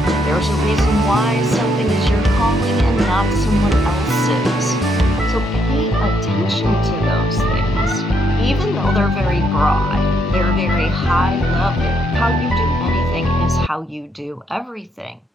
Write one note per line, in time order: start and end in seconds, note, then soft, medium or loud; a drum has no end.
0.00 0.41 D3 medium
0.00 0.76 A3 medium
0.00 0.25 D4 medium
0.00 2.27 D4 medium
0.00 0.23 F#4 medium
0.00 0.21 A4 medium
0.00 0.80 B4 medium
0.04 0.36 D2 loud
0.04 0.40 D3 loud
0.04 0.39 F#3 medium
0.04 0.42 A3 loud
0.04 0.44 D4 loud
0.04 snare loud
0.04 open hi-hat medium
0.22 0.42 D4 medium
0.22 0.41 F#4 medium
0.22 0.41 A4 medium
0.41 0.72 D2 medium
0.41 0.97 D3 medium
0.41 2.24 F#3 medium
0.41 0.62 A3 medium
0.41 0.60 D4 medium
0.41 muted overdriven electric guitar stroke soft
0.41 open hi-hat medium
0.59 0.98 A3 medium
0.59 0.95 D4 medium
0.59 0.78 D4 medium
0.59 0.78 F#4 medium
0.59 0.79 A4 medium
0.77 1.09 D2 medium
0.77 1.13 D3 loud
0.77 1.49 A3 medium
0.77 0.98 D4 loud
0.77 0.96 F#4 loud
0.77 1.84 A4 medium
0.77 0.94 A4 loud
0.77 kick loud
0.77 open hi-hat medium
0.95 1.17 D4 medium
0.95 1.14 D4 medium
0.95 1.15 F#4 medium
0.95 1.16 A4 medium
0.99 1.15 A3 medium
1.14 1.45 B2 medium
1.14 1.49 D3 medium
1.14 1.50 D3 medium
1.14 1.35 A3 medium
1.14 1.51 D4 medium
1.14 1.32 D4 medium
1.14 1.52 F#4 medium
1.14 1.52 A4 medium
1.14 open hi-hat medium
1.33 1.51 A3 medium
1.33 1.54 D4 medium
1.50 1.82 B2 medium
1.50 1.86 D3 loud
1.50 1.86 D3 medium
1.50 2.24 A3 medium
1.50 1.88 A3 loud
1.50 1.72 D4 loud
1.50 1.70 F#4 loud
1.50 1.68 A4 loud
1.50 snare loud
1.50 open hi-hat medium
1.54 1.90 D4 medium
1.70 1.88 D4 medium
1.70 1.88 F#4 medium
1.70 1.89 A4 medium
1.87 2.19 F#2 medium
1.87 2.22 D3 medium
1.87 2.08 A3 medium
1.87 2.08 D4 medium
1.87 2.05 D4 medium
1.87 2.05 F#4 medium
1.87 2.04 A4 medium
1.87 open hi-hat medium
2.05 2.24 A3 medium
2.05 3.74 D4 medium
2.05 2.24 D4 medium
2.05 2.23 F#4 medium
2.05 2.22 A4 medium
2.05 kick medium
2.23 2.56 G1 loud
2.23 2.60 G2 medium
2.23 2.45 D3 medium
2.23 2.97 E3 medium
2.23 2.58 G3 loud
2.23 2.60 B3 loud
2.23 2.59 D4 loud
2.23 2.61 B4 loud
2.23 2.97 D5 loud
2.23 kick loud
2.23 open hi-hat medium
2.27 2.41 G3 loud
2.42 2.62 D3 medium
2.42 2.63 G3 medium
2.59 2.92 G2 loud
2.59 2.97 G2 medium
2.59 2.99 D3 medium
2.59 3.32 G3 medium
2.59 3.15 B3 medium
2.59 3.71 B3 medium
2.59 3.16 D4 medium
2.59 3.13 B4 medium
2.59 open hi-hat medium
2.65 3.00 G3 medium
2.80 kick medium
2.97 3.29 G1 loud
2.97 3.33 G2 medium
2.97 3.35 D3 medium
2.97 3.34 E3 medium
2.97 3.37 G3 loud
2.97 3.73 B4 medium
2.97 snare loud
2.97 open hi-hat medium
3.14 3.33 B3 medium
3.14 3.33 D4 medium
3.14 3.33 B4 medium
3.33 3.65 G1 medium
3.33 3.69 G2 medium
3.33 3.55 D3 medium
3.33 3.71 E3 medium
3.33 muted overdriven electric guitar stroke soft
3.33 open hi-hat medium
3.38 3.51 G3 medium
3.52 3.69 G3 medium
3.52 3.69 B3 medium
3.52 3.70 D4 medium
3.52 3.69 B4 medium
3.56 3.70 D3 medium
3.71 4.02 D2 medium
3.71 4.06 D3 medium
3.71 5.18 F#3 medium
3.71 3.91 A3 medium
3.71 3.90 D4 loud
3.71 3.88 D4 loud
3.71 3.89 F#4 loud
3.71 4.40 A4 medium
3.71 3.87 A4 loud
3.71 kick loud
3.71 open hi-hat medium
3.88 4.07 A3 medium
3.88 4.09 D4 medium
3.88 4.08 D4 medium
3.88 4.09 F#4 medium
3.88 4.09 A4 medium
4.07 4.39 B2 medium
4.07 4.43 D3 medium
4.07 4.27 A3 medium
4.07 4.44 D4 medium
4.07 4.24 D4 medium
4.07 4.45 F#4 medium
4.07 4.46 A4 medium
4.07 4.46 B4 medium
4.07 open hi-hat medium
4.25 4.44 A3 medium
4.25 4.46 D4 medium
4.44 4.75 B2 medium
4.44 4.79 D3 loud
4.44 4.79 D3 medium
4.44 5.18 A3 medium
4.44 4.81 A3 medium
4.44 4.65 D4 medium
4.44 4.83 D4 loud
4.44 4.63 F#4 loud
4.44 4.61 A4 loud
4.44 4.83 C#5 medium
4.44 snare loud
4.44 open hi-hat medium
4.62 4.80 D4 medium
4.62 4.81 F#4 medium
4.62 4.82 A4 medium
4.80 5.12 F#2 medium
4.80 5.15 D3 medium
4.80 5.01 A3 medium
4.80 5.00 D4 medium
4.80 4.98 D4 medium
4.80 4.99 F#4 medium
4.80 4.98 A4 medium
4.80 5.19 D5 medium
4.80 open hi-hat medium
4.99 5.17 A3 medium
4.99 5.15 D4 medium
4.99 5.17 D4 medium
4.99 5.16 F#4 medium
4.99 5.15 A4 medium
4.99 kick medium
5.17 5.42 A1 loud
5.17 5.53 A2 medium
5.17 6.62 E3 medium
5.17 5.38 E3 medium
5.17 5.35 A3 medium
5.17 5.93 E5 medium
5.36 5.54 E3 medium
5.36 5.56 A3 medium
5.54 5.78 A1 loud
5.54 5.89 A2 medium
5.54 5.74 E3 medium
5.54 6.99 A3 medium
5.54 5.70 A3 medium
5.72 5.91 E3 medium
5.72 5.92 A3 medium
5.90 6.16 A1 loud
5.90 6.25 A2 medium
5.90 6.27 E3 medium
5.90 6.29 A3 medium
5.90 8.83 G4 medium
5.90 6.68 E5 medium
6.26 6.52 G2 medium
6.26 6.82 A2 medium
6.26 6.47 E3 medium
6.26 6.44 A3 medium
6.26 7.37 D4 medium
6.45 7.01 E3 medium
6.45 7.02 A3 medium
6.63 6.89 A1 medium
6.63 7.72 E3 medium
6.63 7.03 G4 medium
7.00 7.25 A1 medium
7.00 7.35 A2 medium
7.00 7.20 E3 medium
7.00 8.11 A3 medium
7.00 7.17 A3 medium
7.00 7.39 D5 medium
7.18 7.37 E3 medium
7.18 7.38 A3 medium
7.37 7.86 F#1 medium
7.37 7.73 A2 medium
7.37 7.74 E3 medium
7.37 7.76 A3 medium
7.37 9.19 D4 medium
7.37 7.76 E5 medium
7.74 8.09 A2 medium
7.74 8.11 E3 medium
7.74 7.94 E3 medium
7.74 7.91 A3 medium
7.74 8.12 F#5 medium
7.92 8.10 E3 medium
7.92 8.08 A3 medium
8.10 8.59 G1 loud
8.10 8.47 G2 medium
8.10 8.31 D3 loud
8.10 8.29 G3 loud
8.10 8.85 G5 medium
8.29 8.48 D3 medium
8.29 8.50 G3 medium
8.47 8.83 G2 medium
8.47 8.67 D3 medium
8.47 8.65 G3 medium
8.47 9.92 B3 medium
8.65 8.85 D3 medium
8.65 8.87 G3 medium
8.83 9.08 G1 medium
8.83 9.19 G2 medium
8.83 9.21 D3 loud
8.83 10.67 F#4 medium
8.83 9.39 G5 medium
8.88 9.23 G3 loud
9.19 9.45 B1 medium
9.19 9.76 G2 medium
9.19 9.41 D3 medium
9.19 10.29 D4 medium
9.24 9.38 G3 medium
9.39 9.94 D3 medium
9.39 9.95 G3 medium
9.39 9.61 F#5 medium
9.57 9.81 G1 medium
9.57 9.93 B4 medium
9.93 10.18 G1 medium
9.93 10.28 G2 medium
9.93 10.14 D3 medium
9.93 10.10 G3 medium
9.93 11.01 B3 medium
9.97 10.33 D5 loud
10.11 10.30 D3 medium
10.11 10.32 G3 medium
10.29 10.55 G1 medium
10.29 10.64 G2 medium
10.29 10.66 D3 medium
10.29 10.68 G3 loud
10.29 12.13 D4 medium
10.34 10.69 E5 loud
10.66 10.91 G1 medium
10.66 11.01 G2 medium
10.66 10.86 D3 medium
10.66 10.82 G3 medium
10.66 11.06 F#5 medium
10.84 11.02 D3 medium
10.84 11.01 G3 medium
11.02 11.28 E1 loud
11.02 11.38 E2 medium
11.02 11.23 B2 medium
11.02 11.20 E3 medium
11.02 11.38 B3 medium
11.02 11.42 G5 loud
11.21 11.40 B2 medium
11.21 11.41 E3 medium
11.39 11.65 E1 loud
11.39 11.74 E2 medium
11.39 11.59 B2 medium
11.39 11.56 E3 medium
11.39 12.48 B3 medium
11.39 11.79 F#5 medium
11.57 11.76 B2 medium
11.57 11.77 E3 medium
11.75 12.01 E1 loud
11.75 12.11 E2 medium
11.75 12.12 B2 medium
11.75 12.13 E3 loud
11.75 13.60 G4 medium
11.80 12.15 G5 medium
12.12 12.38 D2 medium
12.12 12.68 E2 medium
12.12 12.33 B2 medium
12.12 12.30 E3 medium
12.12 13.22 D4 medium
12.12 12.51 A5 loud
12.31 12.86 B2 medium
12.31 12.87 E3 medium
12.50 12.75 E1 medium
12.50 12.84 B3 medium
12.50 12.88 B5 loud
12.85 13.11 E1 medium
12.85 13.21 E2 medium
12.85 13.06 B2 medium
12.85 13.02 E3 medium
12.85 13.59 B3 medium
12.85 13.25 B4 medium
13.04 13.22 B2 medium
13.04 13.24 E3 medium
13.22 13.67 E1 medium
13.22 13.58 E2 medium
13.22 13.60 B2 medium
13.22 13.61 E3 loud
13.22 13.67 D4 medium
13.22 13.67 C#5 medium
13.59 13.67 E2 medium
13.59 13.67 B2 medium
13.59 13.67 E3 medium
13.59 13.67 B3 medium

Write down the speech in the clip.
There's a reason why something is your calling and not someone else's. So pay attention to those things even though they're very broad, they're very high level. How you do anything is how you do everything.